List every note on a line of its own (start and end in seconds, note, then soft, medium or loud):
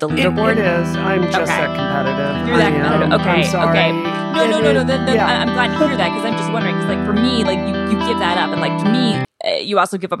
0.10 2.34 E2 soft
0.38 0.94 G3 soft
0.66 2.91 E3 soft
0.94 1.78 G3 soft
1.23 2.64 D4 soft
1.50 2.05 E4 soft
1.78 2.63 G3 medium
2.07 3.49 E4 soft
2.35 3.77 E2 medium
2.64 3.18 G3 soft
2.91 4.33 E3 soft
3.19 4.04 G3 soft
3.48 4.62 D4 soft
3.76 4.33 E4 soft
4.05 4.62 G3 soft
4.34 4.62 E4 soft
4.62 6.04 E2 soft
4.91 5.47 G3 soft
5.20 6.03 D4 soft
5.47 6.60 G3 soft
5.76 7.49 E4 soft
6.04 7.44 D4 soft
6.32 8.33 E3 medium
6.61 7.16 G3 soft
6.89 8.30 E2 soft
7.17 7.73 G3 soft
7.46 8.28 D4 soft
7.74 8.84 G3 soft
8.01 9.14 E4 medium
8.30 9.15 D4 medium
8.57 9.14 E3 medium
8.85 9.14 G3 medium
9.14 9.25 C3 medium